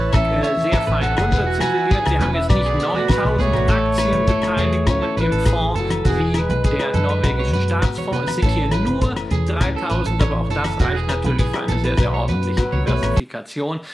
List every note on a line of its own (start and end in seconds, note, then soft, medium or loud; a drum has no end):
0.00 0.11 A1 medium
0.00 1.28 A2 medium
0.00 0.72 E3 medium
0.00 0.44 E4 medium
0.00 1.02 A4 medium
0.00 0.12 B4 medium
0.00 0.13 C#5 medium
0.00 1.29 C#5 medium
0.00 2.47 E5 medium
0.00 1.29 A5 medium
0.13 0.40 A1 loud
0.13 1.29 C#4 medium
0.13 0.42 A4 medium
0.13 0.42 E5 loud
0.13 kick medium
0.13 cross-stick medium
0.13 low agogo medium
0.13 shekere loud
0.43 0.71 C#5 medium
0.43 0.99 E5 loud
0.43 closed hi-hat medium
0.43 shekere medium
0.57 high conga medium
0.57 shekere soft
0.72 1.29 E3 medium
0.72 0.87 A4 medium
0.72 kick medium
0.72 cross-stick medium
0.72 low agogo medium
0.72 shekere medium
0.87 1.14 A1 medium
0.87 1.01 B4 medium
0.87 high conga medium
1.01 1.16 A4 medium
1.01 1.29 A4 medium
1.01 1.62 F#5 loud
1.01 closed hi-hat soft
1.01 low conga medium
1.01 shekere medium
1.17 1.32 F#1 medium
1.17 1.45 G#4 medium
1.17 cross-stick medium
1.17 low agogo medium
1.17 shekere soft
1.30 1.58 E1 medium
1.30 2.50 E3 medium
1.30 1.61 B4 medium
1.30 2.49 F#5 medium
1.30 2.49 G#5 medium
1.30 kick medium
1.30 low conga medium
1.30 shekere medium
1.46 1.60 F#4 medium
1.60 1.89 F#4 medium
1.60 2.47 B4 medium
1.60 2.33 G#5 loud
1.60 cross-stick medium
1.60 closed hi-hat medium
1.60 high conga medium
1.60 low conga medium
1.60 low agogo medium
1.60 shekere medium
1.77 shekere soft
1.91 2.20 D3 medium
1.91 2.19 G#4 medium
1.91 kick medium
1.91 shekere medium
2.06 2.19 C#2 medium
2.06 cross-stick medium
2.06 low agogo medium
2.20 2.47 E1 medium
2.20 2.49 C#3 medium
2.20 2.49 B4 medium
2.20 closed hi-hat medium
2.20 high conga medium
2.20 low conga medium
2.20 shekere medium
2.34 2.48 E5 medium
2.49 2.76 B1 medium
2.49 3.68 B2 medium
2.49 3.10 B4 medium
2.49 3.05 D5 loud
2.49 3.67 D5 medium
2.49 3.67 F#5 medium
2.49 3.67 B5 medium
2.49 kick medium
2.49 cross-stick medium
2.49 high conga medium
2.49 low agogo medium
2.49 shekere loud
2.65 2.94 G#4 medium
2.65 shekere soft
2.80 3.65 F#4 medium
2.80 closed hi-hat soft
2.80 shekere medium
2.93 3.23 F#4 medium
2.93 high conga medium
2.93 shekere soft
3.08 3.43 B4 medium
3.08 3.65 B4 medium
3.08 kick medium
3.08 snare soft
3.08 high conga medium
3.08 low agogo medium
3.08 shekere loud
3.12 3.42 F#3 medium
3.23 3.37 B1 medium
3.23 high tom medium
3.23 high conga medium
3.23 shekere soft
3.36 3.53 B1 medium
3.36 3.65 B3 medium
3.36 3.53 G#4 medium
3.36 mid tom medium
3.36 low conga medium
3.36 shekere medium
3.40 4.87 A3 loud
3.40 4.88 C#5 loud
3.52 3.67 A1 medium
3.52 3.68 F#4 medium
3.52 floor tom medium
3.52 low conga medium
3.52 low agogo medium
3.52 shekere soft
3.68 4.14 A1 medium
3.68 6.02 A2 medium
3.68 3.96 A4 medium
3.68 4.27 A4 medium
3.68 kick medium
3.68 closed hi-hat soft
3.68 shekere medium
3.98 5.76 E4 soft
3.98 4.26 B4 medium
3.98 cross-stick medium
3.98 closed hi-hat soft
3.98 low agogo medium
3.98 shekere medium
4.12 4.52 F#1 medium
4.12 closed hi-hat soft
4.12 high conga medium
4.12 low conga medium
4.27 4.56 A4 medium
4.27 5.46 A4 medium
4.27 kick medium
4.27 closed hi-hat soft
4.27 shekere medium
4.42 cross-stick medium
4.42 low agogo medium
4.57 4.87 E2 medium
4.57 5.17 E3 medium
4.57 4.85 G#4 medium
4.57 closed hi-hat soft
4.57 high conga medium
4.57 low conga medium
4.57 shekere medium
4.73 closed hi-hat soft
4.87 5.00 C#2 medium
4.87 6.02 C#4 medium
4.87 5.16 C#5 loud
4.87 kick medium
4.87 cross-stick medium
4.87 closed hi-hat soft
4.87 low agogo medium
4.87 shekere loud
4.91 5.17 A3 medium
5.02 5.16 A4 medium
5.17 5.30 A1 medium
5.17 6.03 E3 medium
5.17 5.73 E3 medium
5.17 5.31 B4 medium
5.17 5.61 B4 medium
5.17 closed hi-hat soft
5.17 shekere medium
5.32 5.45 A1 medium
5.32 5.45 A4 medium
5.32 closed hi-hat medium
5.46 5.76 A1 medium
5.46 5.75 G#4 medium
5.46 6.03 A4 medium
5.46 kick medium
5.46 cross-stick medium
5.46 closed hi-hat medium
5.46 low agogo medium
5.46 shekere loud
5.60 high conga medium
5.74 6.02 F#1 medium
5.74 6.03 E4 medium
5.74 6.04 A4 medium
5.74 closed hi-hat soft
5.74 low conga medium
5.74 shekere medium
5.79 6.05 F#3 medium
5.90 cross-stick medium
5.90 closed hi-hat soft
5.90 high conga medium
5.90 low agogo medium
6.05 6.50 E1 medium
6.05 6.40 E3 medium
6.05 6.94 E4 medium
6.05 6.20 F#4 medium
6.05 6.40 G#4 medium
6.05 muted nylon-string guitar stroke medium
6.05 kick medium
6.05 closed hi-hat medium
6.05 shekere medium
6.21 6.49 G#4 medium
6.34 6.65 G#4 medium
6.34 cross-stick medium
6.34 closed hi-hat soft
6.34 low agogo medium
6.34 shekere medium
6.39 8.15 G#3 medium
6.39 8.15 B4 medium
6.50 6.76 B1 medium
6.50 6.64 B4 medium
6.50 closed hi-hat medium
6.50 high conga medium
6.50 low conga medium
6.64 6.93 G#4 medium
6.64 7.21 G#4 medium
6.64 kick medium
6.64 closed hi-hat soft
6.64 shekere medium
6.80 cross-stick medium
6.80 low agogo medium
6.94 7.21 F#2 medium
6.94 7.21 E4 medium
6.94 7.09 A4 medium
6.94 closed hi-hat soft
6.94 high conga medium
6.94 low conga medium
6.94 shekere medium
7.09 7.38 B4 medium
7.09 closed hi-hat soft
7.23 7.53 B1 medium
7.23 8.42 B2 medium
7.23 7.54 F#4 medium
7.23 kick medium
7.23 cross-stick medium
7.23 closed hi-hat soft
7.23 low agogo medium
7.23 shekere medium
7.40 7.53 C#5 medium
7.53 7.80 F#2 medium
7.53 7.84 F#4 medium
7.53 7.82 B4 medium
7.53 closed hi-hat soft
7.53 shekere medium
7.68 closed hi-hat soft
7.82 8.40 F#4 medium
7.82 kick medium
7.82 cross-stick medium
7.82 closed hi-hat soft
7.82 low agogo medium
7.82 shekere medium
7.97 8.12 C#5 medium
7.97 high conga medium
8.12 8.40 B3 medium
8.12 8.41 B4 medium
8.12 closed hi-hat soft
8.12 low conga medium
8.12 shekere medium
8.27 cross-stick medium
8.27 closed hi-hat soft
8.27 high conga medium
8.27 low agogo medium
8.42 8.87 A1 medium
8.42 10.77 A2 medium
8.42 9.31 E3 medium
8.42 9.62 C#4 medium
8.42 8.73 E4 medium
8.42 8.71 A4 medium
8.42 kick medium
8.42 closed hi-hat soft
8.42 shekere medium
8.46 9.02 A4 medium
8.71 10.50 E4 medium
8.71 9.01 B4 medium
8.71 cross-stick medium
8.71 closed hi-hat soft
8.71 low agogo medium
8.71 shekere medium
8.86 9.27 F#1 medium
8.86 closed hi-hat soft
8.86 high conga medium
8.86 low conga medium
9.01 10.22 A4 medium
9.01 muted clean electric guitar stroke medium
9.01 kick medium
9.01 closed hi-hat medium
9.01 shekere medium
9.16 cross-stick medium
9.16 low agogo medium
9.31 9.61 E2 medium
9.31 9.91 E3 medium
9.31 9.60 G#4 medium
9.31 closed hi-hat soft
9.31 high conga medium
9.31 low conga medium
9.31 shekere medium
9.46 closed hi-hat soft
9.61 9.75 C#2 medium
9.61 10.78 C#4 medium
9.61 kick medium
9.61 cross-stick medium
9.61 closed hi-hat soft
9.61 low agogo medium
9.61 shekere medium
9.76 9.90 A4 medium
9.90 10.04 A1 medium
9.90 10.77 E3 medium
9.90 10.05 B4 medium
9.90 closed hi-hat soft
9.90 shekere medium
10.05 10.19 A1 medium
10.05 10.20 A4 medium
10.05 closed hi-hat medium
10.19 10.50 A1 medium
10.19 10.78 A4 medium
10.19 10.49 C#5 medium
10.19 kick medium
10.19 cross-stick medium
10.19 closed hi-hat soft
10.19 low agogo medium
10.19 shekere medium
10.35 high conga medium
10.48 10.77 F#1 medium
10.48 10.77 E4 medium
10.48 10.79 A4 medium
10.48 closed hi-hat soft
10.48 low conga medium
10.48 shekere medium
10.64 cross-stick medium
10.64 closed hi-hat soft
10.64 high conga medium
10.64 low agogo medium
10.79 11.25 E1 medium
10.79 11.99 E3 medium
10.79 10.94 F#4 medium
10.79 11.09 B4 medium
10.79 kick medium
10.79 closed hi-hat soft
10.79 shekere medium
10.96 11.24 G#4 medium
11.09 11.39 B4 medium
11.09 cross-stick medium
11.09 closed hi-hat soft
11.09 low agogo medium
11.09 shekere medium
11.24 11.51 B1 medium
11.24 11.39 B4 medium
11.24 closed hi-hat soft
11.24 high conga medium
11.24 low conga medium
11.39 11.68 G#4 medium
11.39 11.95 B4 medium
11.39 kick medium
11.39 closed hi-hat soft
11.39 shekere medium
11.53 cross-stick medium
11.53 low agogo medium
11.68 11.95 A#1 medium
11.68 11.95 E4 medium
11.68 11.83 A4 medium
11.68 closed hi-hat soft
11.68 high conga medium
11.68 low conga medium
11.68 shekere medium
11.84 12.13 B4 medium
11.84 closed hi-hat soft
11.97 12.30 B1 medium
11.97 13.17 B2 medium
11.97 13.14 B4 medium
11.97 kick medium
11.97 cross-stick medium
11.97 closed hi-hat soft
11.97 low agogo medium
11.97 shekere loud
12.14 12.28 C#5 medium
12.28 12.55 F#2 medium
12.28 12.58 F#4 medium
12.28 12.57 B4 medium
12.28 closed hi-hat soft
12.28 shekere medium
12.43 closed hi-hat medium
12.57 12.85 F#3 medium
12.57 13.14 F#4 medium
12.57 12.85 B4 medium
12.57 kick medium
12.57 cross-stick medium
12.57 closed hi-hat soft
12.57 low agogo medium
12.57 shekere medium
12.73 12.86 C#2 medium
12.73 12.87 C#5 medium
12.73 high conga medium
12.86 13.01 B1 medium
12.86 13.20 A3 medium
12.86 13.14 B3 medium
12.86 13.15 B4 medium
12.86 13.20 C#5 loud
12.86 closed hi-hat soft
12.86 low conga medium
12.86 shekere medium
13.03 13.16 A1 medium
13.03 cross-stick medium
13.03 closed hi-hat soft
13.03 high conga medium
13.03 low agogo medium
13.16 13.20 A4 medium
13.16 shekere medium